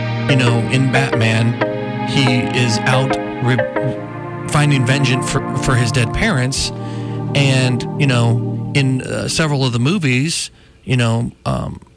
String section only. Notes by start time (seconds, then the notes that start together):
Already playing: A#2 G3 A#3 D#4 G4
1.28 C3 G#3 D#4 G#4
3.92 A#2 D3 F3 D4 F4
6.55 A#2 D#3 G3 D4 G4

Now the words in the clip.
you know in Batman he is out re- finding vengeance for, for his dead parents and you know in uh, several of the movies you know um,